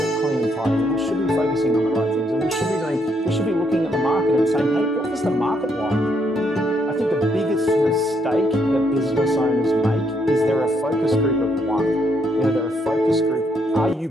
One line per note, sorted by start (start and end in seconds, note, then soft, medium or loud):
0.00 0.60 E3 medium
0.00 0.64 C#4 medium
0.00 0.42 E4 medium
0.00 1.27 A4 medium
0.43 1.06 E4 medium
0.64 1.26 A2 medium
0.64 1.94 C#4 medium
1.08 1.73 E4 medium
1.29 1.91 E3 medium
1.29 2.41 A4 medium
1.74 1.93 E4 medium
1.95 2.57 A2 medium
1.95 3.06 E4 medium
2.41 2.51 F#4 medium
2.51 3.92 A4 medium
2.61 3.23 E3 medium
3.07 3.70 E4 medium
3.26 3.88 A2 medium
3.26 4.56 C#4 medium
3.72 4.37 E4 medium
3.92 4.54 E3 medium
3.92 5.04 A4 medium
4.38 4.56 E4 medium
4.58 5.20 D3 medium
4.58 5.68 D4 medium
5.04 6.55 F#4 medium
5.23 5.85 F#3 medium
5.69 6.34 D4 medium
5.90 6.51 A2 medium
5.90 8.53 A3 medium
6.36 6.99 D4 medium
6.55 7.16 F#3 medium
6.55 7.67 A4 medium
7.00 7.18 D4 medium
7.21 7.82 A2 medium
7.21 8.31 E4 medium
7.67 9.16 A4 medium
7.86 8.47 E3 medium
8.31 8.96 E4 medium
8.52 9.13 A2 medium
8.52 11.12 C#4 medium
8.96 9.64 E4 medium
9.16 9.77 E3 medium
9.16 10.27 A4 medium
9.64 9.84 E4 medium
9.84 10.44 A2 medium
9.84 10.92 E4 medium
10.27 11.78 A4 medium
10.48 11.08 E3 medium
10.92 11.57 E4 medium
11.11 11.73 A2 medium
11.11 12.40 C#4 medium
11.57 12.23 E4 medium
11.78 12.39 E3 medium
11.78 12.41 A4 medium
12.24 12.43 E4 medium
12.42 13.03 A2 medium
12.42 13.55 E4 medium
12.86 13.93 A4 medium
13.10 13.70 E3 medium
13.55 13.93 E4 medium
13.75 13.93 A2 medium
13.75 13.93 C#4 medium